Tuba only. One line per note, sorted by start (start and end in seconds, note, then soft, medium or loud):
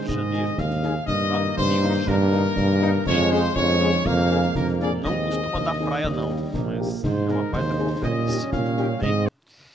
0.08 0.50 G#2 medium
0.57 0.99 D#2 medium
1.07 1.49 G2 medium
1.57 1.98 G2 loud
2.07 2.48 G2 loud
2.56 2.98 G2 loud
3.06 3.47 F2 loud
3.55 3.97 F2 loud
4.05 4.47 F2 loud
4.54 4.96 F2 medium
5.05 5.46 D#2 medium
5.54 5.96 D#2 medium
6.04 6.45 D#2 medium
6.54 6.95 A#1 medium
7.03 7.45 G#2 medium
7.53 7.94 D#2 medium
8.03 8.40 A#2 medium
8.52 8.94 A#2 medium
9.02 9.29 G#2 loud